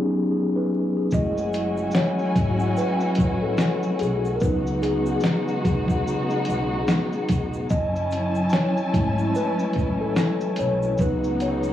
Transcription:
0.00 0.80 F#3 medium
0.00 0.81 B3 medium
0.00 0.82 C#4 medium
0.00 0.83 D#4 medium
0.00 1.14 G4 medium
0.00 0.30 G#4 medium
0.32 0.53 G#4 medium
0.56 0.94 G#4 medium
0.56 0.94 B4 medium
0.97 1.35 G#4 medium
1.11 1.84 F#1 loud
1.11 4.38 C#4 medium
1.11 4.38 E4 medium
1.11 4.38 F#4 medium
1.11 kick loud
1.11 shaker medium
1.13 4.39 F#3 medium
1.13 1.70 G#3 medium
1.13 1.71 A3 soft
1.13 1.71 E4 medium
1.13 1.98 D#5 medium
1.13 4.39 G#5 medium
1.13 shaker medium
1.38 shaker medium
1.53 closed hi-hat medium
1.53 shaker soft
1.77 shaker soft
1.91 snare loud
1.91 shaker medium
1.95 2.80 C#5 loud
1.95 shaker medium
2.19 shaker soft
2.36 2.72 G#1 loud
2.36 kick medium
2.36 closed hi-hat medium
2.36 shaker soft
2.60 shaker soft
2.77 3.44 B4 medium
2.77 shaker medium
3.01 shaker soft
3.15 3.54 A1 loud
3.15 kick medium
3.15 closed hi-hat medium
3.15 shaker soft
3.20 shaker soft
3.42 4.02 A4 medium
3.58 snare loud
3.58 shaker medium
3.60 shaker medium
3.83 shaker soft
3.99 4.37 B1 medium
3.99 4.36 G#4 medium
3.99 closed hi-hat medium
3.99 shaker medium
4.03 shaker soft
4.25 shaker soft
4.35 4.41 A#4 medium
4.40 5.13 C#2 loud
4.40 7.66 C#3 medium
4.40 5.61 F#3 medium
4.40 7.67 G#3 medium
4.40 7.66 B3 medium
4.40 5.61 B3 soft
4.40 7.66 D#4 medium
4.40 7.67 F#4 medium
4.40 4.60 B4 medium
4.40 kick medium
4.40 shaker medium
4.43 5.61 D#4 medium
4.43 shaker medium
4.67 shaker medium
4.82 7.25 G#4 medium
4.82 closed hi-hat medium
4.82 shaker soft
5.06 shaker medium
5.20 snare loud
5.20 shaker medium
5.25 shaker medium
5.48 shaker soft
5.65 6.01 B1 medium
5.65 kick medium
5.65 closed hi-hat medium
5.65 shaker soft
5.88 kick medium
5.88 shaker soft
6.07 shaker medium
6.30 shaker medium
6.45 6.83 B1 medium
6.45 closed hi-hat medium
6.45 shaker soft
6.50 shaker soft
6.88 snare medium
6.88 shaker medium
6.90 shaker medium
7.13 shaker soft
7.29 7.65 E1 medium
7.29 kick medium
7.29 closed hi-hat medium
7.29 shaker medium
7.31 shaker soft
7.53 shaker medium
7.69 8.42 F#1 loud
7.69 10.95 F#3 medium
7.69 10.95 C#4 medium
7.69 10.95 E4 medium
7.69 8.55 D#5 medium
7.69 10.95 G#5 medium
7.69 10.95 A5 medium
7.69 kick loud
7.69 shaker medium
7.96 shaker medium
8.11 closed hi-hat medium
8.11 shaker soft
8.35 shaker medium
8.49 snare loud
8.49 shaker medium
8.53 9.31 C#5 loud
8.53 shaker medium
8.77 shaker soft
8.93 9.29 G#1 medium
8.93 10.13 G#3 medium
8.93 10.13 A3 medium
8.93 10.14 E4 medium
8.93 kick medium
8.93 closed hi-hat medium
8.93 shaker soft
9.18 shaker soft
9.35 10.02 B4 loud
9.35 shaker medium
9.36 shaker medium
9.59 shaker medium
9.73 10.12 A1 medium
9.73 kick medium
9.73 closed hi-hat medium
9.73 shaker soft
9.78 shaker soft
10.01 10.60 A4 medium
10.16 snare medium
10.16 shaker medium
10.41 shaker soft
10.56 10.94 B1 medium
10.56 11.01 C#5 medium
10.56 closed hi-hat medium
10.56 shaker soft
10.60 shaker medium
10.82 shaker medium
10.98 11.71 C#2 loud
10.98 11.72 C#3 medium
10.98 11.72 F#3 soft
10.98 11.72 G#3 medium
10.98 11.72 B3 medium
10.98 11.72 B3 soft
10.98 11.72 D#4 medium
10.98 11.72 F#4 medium
10.98 11.19 B4 medium
10.98 kick loud
10.98 shaker medium
11.01 11.72 D#4 medium
11.01 shaker medium
11.24 shaker soft
11.40 11.72 C#5 medium
11.40 closed hi-hat medium
11.40 shaker soft
11.63 shaker soft

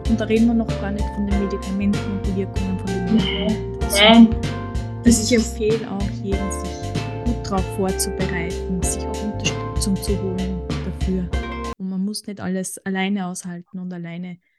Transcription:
0.00 1.25 A3 medium
0.00 1.26 D4 medium
0.00 1.27 F4 medium
0.00 0.63 G4 medium
0.00 1.02 A4 medium
0.00 1.32 C5 medium
0.00 0.67 D5 medium
0.04 0.31 A1 medium
0.04 1.30 D3 medium
0.04 1.32 C4 medium
0.04 kick loud
0.04 closed hi-hat medium
0.10 1.33 F4 soft
0.10 1.34 A4 medium
0.36 0.62 C2 loud
0.36 closed hi-hat medium
0.68 0.93 D2 medium
0.68 0.97 D5 medium
0.68 snare loud
0.68 closed hi-hat medium
0.99 1.25 C2 medium
0.99 1.29 A5 medium
0.99 kick medium
0.99 closed hi-hat medium
1.28 1.71 C2 medium
1.28 1.91 C3 medium
1.28 1.93 G3 medium
1.28 3.76 A#3 medium
1.28 3.77 F4 medium
1.28 3.78 G4 medium
1.28 3.30 C5 loud
1.28 kick loud
1.28 closed hi-hat medium
1.33 1.94 A#3 medium
1.33 1.96 F4 medium
1.33 3.79 C5 medium
1.62 closed hi-hat medium
1.81 1.91 F1 medium
1.93 2.18 G1 medium
1.93 2.53 C3 medium
1.93 2.55 G3 medium
1.93 2.57 A#3 medium
1.93 2.59 F4 medium
1.93 2.62 A#4 medium
1.93 snare loud
1.93 closed hi-hat loud
2.24 2.49 A1 medium
2.24 kick medium
2.24 closed hi-hat medium
2.54 2.81 G1 medium
2.54 3.79 C3 medium
2.54 3.81 G3 soft
2.54 3.24 A4 medium
2.54 kick medium
2.54 closed hi-hat medium
2.59 3.81 A#3 soft
2.59 3.82 F4 soft
2.86 3.12 A#1 loud
2.86 5.22 G4 medium
2.86 closed hi-hat medium
3.06 snare soft
3.18 3.44 C2 medium
3.18 3.81 A#4 medium
3.18 snare loud
3.18 closed hi-hat medium
3.49 3.75 A#1 medium
3.49 closed hi-hat medium
3.79 4.21 C2 medium
3.79 4.42 C3 medium
3.79 4.44 G3 medium
3.79 6.27 A#3 medium
3.79 4.45 A#3 medium
3.79 6.27 F4 soft
3.79 6.28 G4 soft
3.79 5.94 A#4 medium
3.79 kick loud
3.79 closed hi-hat medium
3.83 4.47 F4 medium
3.83 6.29 A5 medium
4.14 closed hi-hat medium
4.32 4.43 F1 medium
4.32 kick medium
4.43 4.69 G1 medium
4.43 5.03 C3 medium
4.43 5.07 G3 medium
4.43 5.08 A#3 medium
4.43 5.11 F4 medium
4.43 6.33 C5 medium
4.43 snare medium
4.43 closed hi-hat medium
4.75 5.00 A1 medium
4.75 kick medium
4.75 closed hi-hat medium
5.04 5.32 G1 medium
5.04 6.30 C3 soft
5.04 6.33 G3 soft
5.04 kick loud
5.04 closed hi-hat medium
5.10 6.31 A#3 medium
5.10 6.32 F4 soft
5.37 5.63 C2 medium
5.37 closed hi-hat medium
5.68 5.94 C3 medium
5.68 snare loud
5.68 closed hi-hat medium
6.00 6.26 A#2 medium
6.00 kick medium
6.00 closed hi-hat medium
6.30 6.72 D2 loud
6.30 6.92 D3 medium
6.30 8.77 A3 medium
6.30 6.94 C4 medium
6.30 8.78 D4 medium
6.30 6.40 E4 soft
6.30 6.96 F4 medium
6.30 6.95 A4 medium
6.30 8.31 C5 medium
6.30 kick loud
6.30 closed hi-hat medium
6.35 8.80 C5 medium
6.39 8.81 F4 soft
6.64 closed hi-hat medium
6.82 6.92 G1 medium
6.82 closed hi-hat soft
6.93 7.19 A1 medium
6.93 7.55 D3 medium
6.93 7.59 C4 medium
6.93 7.61 F4 medium
6.93 7.57 A4 medium
6.93 7.59 A4 medium
6.93 snare loud
6.93 closed hi-hat medium
7.26 7.51 A#1 medium
7.26 kick medium
7.26 closed hi-hat medium
7.54 7.82 A1 medium
7.54 8.81 D3 soft
7.54 8.20 A4 medium
7.54 7.63 A#4 medium
7.54 kick medium
7.54 closed hi-hat medium
7.59 8.82 C4 soft
7.59 8.83 F4 soft
7.64 8.83 A4 medium
7.88 8.14 C2 medium
7.88 10.24 G4 medium
7.88 closed hi-hat medium
8.20 8.45 D2 medium
8.20 8.82 A4 loud
8.20 snare medium
8.20 closed hi-hat medium
8.50 8.76 C2 medium
8.50 closed hi-hat medium
8.79 9.23 D2 medium
8.79 9.42 D3 medium
8.79 11.27 A3 medium
8.79 9.44 C4 medium
8.79 11.28 D4 soft
8.79 11.29 F4 soft
8.79 11.02 A4 medium
8.79 kick loud
8.79 closed hi-hat medium
8.84 9.45 F4 medium
8.84 9.45 A4 medium
8.84 11.30 C5 medium
9.14 closed hi-hat medium
9.33 9.43 G1 medium
9.44 9.71 A1 medium
9.44 10.03 D3 medium
9.44 10.07 C4 medium
9.44 10.10 F4 medium
9.44 10.08 A4 medium
9.44 11.33 C5 medium
9.44 snare loud
9.44 closed hi-hat medium
9.75 10.01 A#1 medium
9.75 kick medium
9.75 closed hi-hat medium
9.96 closed hi-hat soft
10.04 10.33 A1 medium
10.04 11.31 D3 soft
10.04 11.33 C4 medium
10.04 kick medium
10.04 closed hi-hat medium
10.10 11.34 F4 soft
10.10 11.35 A4 medium
10.38 10.64 C2 medium
10.38 closed hi-hat medium
10.70 10.96 D2 medium
10.70 snare loud
10.70 closed hi-hat medium
11.01 11.27 C2 medium
11.01 kick medium
11.01 closed hi-hat medium
11.31 11.73 C2 loud
11.31 11.73 C3 medium
11.31 11.73 G3 medium
11.31 11.73 A#3 medium
11.31 11.73 F4 medium
11.31 11.73 G4 soft
11.31 11.51 C5 loud
11.31 kick loud
11.31 closed hi-hat medium
11.36 11.73 C5 medium
11.43 11.73 A#4 medium
11.51 11.73 C5 loud
11.64 closed hi-hat medium

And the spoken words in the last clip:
Da, und da reden wir noch gar nicht von den Medikamenten und die Wirkungen von den Medikamenten. Nein, nein. Das ich empfehle auch jeden, sich gut darauf vorzubereiten, sich auch Unterstützung zu holen dafür. Und man muss nicht alles alleine aushalten und alleine